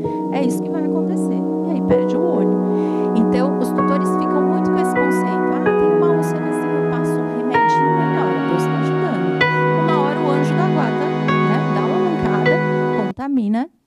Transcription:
Already playing: analog synth pad D#4, harp G#4
0.03 analog synth pad F#3 C#4 A#4, harp A#4
1.90 analog synth pad B3 G#4, harp B4
3.78 analog synth pad F#4, harp C#5
4.95 harp B4
5.66 analog synth pad E3 G#4, harp G#4
7.53 analog synth pad D#3 A#3 C#4 F#4, harp A#4
9.41 analog synth pad G#3 B3, harp B4
11.28 harp C#5
12.45 harp B4

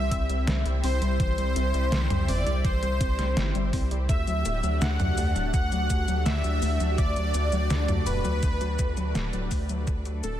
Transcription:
Already playing: analog synth bass C2, analog synth pad G3 C4 E4 C5 E5, supersaw synth E5, digital synth lead E6
0.11 analog synth bass C2, synth arpeggio sound C4, kick, closed hi-hat
0.30 analog synth bass C2, synth arpeggio sound G3, closed hi-hat
0.47 analog synth bass C2, synth arpeggio sound E3, snare, closed hi-hat
0.66 analog synth bass C2, synth arpeggio sound G3, closed hi-hat
0.84 analog synth bass C2, synth arpeggio sound C4, supersaw synth C5, digital synth lead C6, open hi-hat
1.02 analog synth bass C2, synth arpeggio sound G3, closed hi-hat
1.20 analog synth bass C2, synth arpeggio sound E3, analog synth pad G4, supersaw synth C5, digital synth lead C6, kick, closed hi-hat
1.38 analog synth bass C2, synth arpeggio sound G3, closed hi-hat
1.56 analog synth bass C2, synth arpeggio sound C4, closed hi-hat
1.74 analog synth bass C2, synth arpeggio sound G3, closed hi-hat
1.92 analog synth bass C2, synth arpeggio sound E3, snare, closed hi-hat
2.10 analog synth bass C2, synth arpeggio sound G3, closed hi-hat, mid tom
2.28 analog synth bass G1, synth arpeggio sound C4, supersaw synth D5, digital synth lead D6, open hi-hat
2.46 analog synth bass C2, synth arpeggio sound G3, closed hi-hat
2.65 analog synth bass C2, synth arpeggio sound E3, supersaw synth C5, digital synth lead C6, kick, closed hi-hat
2.83 analog synth bass C2, synth arpeggio sound G3, closed hi-hat
3.01 analog synth bass C2, synth arpeggio sound C4, kick, closed hi-hat
3.19 analog synth bass C2, synth arpeggio sound G3, snare, closed hi-hat
3.37 analog synth bass G1, synth arpeggio sound E3, snare, closed hi-hat
3.55 analog synth bass G1, synth arpeggio sound G3, closed hi-hat
3.73 analog synth bass C2, synth arpeggio sound C4, kick, open hi-hat
3.91 analog synth bass C2, synth arpeggio sound G3, closed hi-hat
4.09 analog synth bass D2, synth arpeggio sound D3, analog synth pad A3 D4 F#4 D5, supersaw synth E5, digital synth lead E6, kick, closed hi-hat, shaker
4.27 analog synth bass D2, synth arpeggio sound F#3, closed hi-hat, shaker
4.46 analog synth bass D1, synth arpeggio sound A3, closed hi-hat, shaker
4.63 analog synth bass D2, synth arpeggio sound F#3, closed hi-hat, shaker
4.81 analog synth bass D2, synth arpeggio sound D3, supersaw synth F#5, digital synth lead F#6, snare, closed hi-hat, shaker
5.00 analog synth bass D2, synth arpeggio sound F#3, closed hi-hat, mid tom, shaker
5.18 analog synth bass D2, synth arpeggio sound A3, open hi-hat, shaker
5.36 analog synth bass D1, synth arpeggio sound F#3, closed hi-hat, shaker
5.53 analog synth bass D2, synth arpeggio sound D3, supersaw synth F#5, digital synth lead F#6, kick, closed hi-hat, shaker
5.72 analog synth bass D2, synth arpeggio sound F#3, closed hi-hat, shaker
5.90 analog synth bass D2, synth arpeggio sound A3, kick, closed hi-hat, shaker
6.08 analog synth bass D2, synth arpeggio sound F#3, closed hi-hat, shaker
6.25 analog synth bass D2, synth arpeggio sound D3, supersaw synth E5, digital synth lead E6, snare, closed hi-hat, shaker
6.44 analog synth bass D2, synth arpeggio sound F#3, closed hi-hat, shaker
6.62 analog synth bass D2, synth arpeggio sound A3, open hi-hat, shaker
6.80 analog synth bass D2, synth arpeggio sound F#3, closed hi-hat, shaker
6.98 analog synth bass D2, synth arpeggio sound D3, supersaw synth D5, digital synth lead D6, kick, closed hi-hat, shaker
7.16 analog synth bass D2, synth arpeggio sound F#3, closed hi-hat, shaker
7.34 analog synth bass D2, synth arpeggio sound A3, closed hi-hat, shaker
7.52 analog synth bass D2, synth arpeggio sound F#3, closed hi-hat, shaker
7.70 analog synth bass D2, synth arpeggio sound D3, snare, closed hi-hat, shaker
7.88 analog synth bass D2, synth arpeggio sound F#3, closed hi-hat, mid tom, shaker
8.06 analog synth bass D1, synth arpeggio sound A3, supersaw synth B4, digital synth lead B5, open hi-hat, shaker
8.25 analog synth bass D2, synth arpeggio sound F#3, closed hi-hat, shaker
8.43 analog synth bass D2, synth arpeggio sound D3, kick, closed hi-hat, shaker
8.61 analog synth bass D2, synth arpeggio sound F#3, closed hi-hat, shaker
8.79 analog synth bass D2, synth arpeggio sound A3, kick, closed hi-hat, shaker
8.97 analog synth bass D2, synth arpeggio sound F#3, closed hi-hat, shaker
9.15 analog synth bass D1, synth arpeggio sound D3, snare, closed hi-hat, shaker
9.33 analog synth bass D1, synth arpeggio sound F#3, closed hi-hat, shaker
9.51 analog synth bass D2, synth arpeggio sound A3, kick, open hi-hat, shaker
9.69 analog synth bass D2, synth arpeggio sound F#3, closed hi-hat, shaker
9.87 analog synth bass D2, synth arpeggio sound D3, analog synth pad F#3 A4, kick, closed hi-hat, shaker
10.05 analog synth bass D2, synth arpeggio sound F#3, closed hi-hat, shaker
10.23 analog synth bass D1, synth arpeggio sound A3, supersaw synth A4, digital synth lead A5, closed hi-hat, shaker

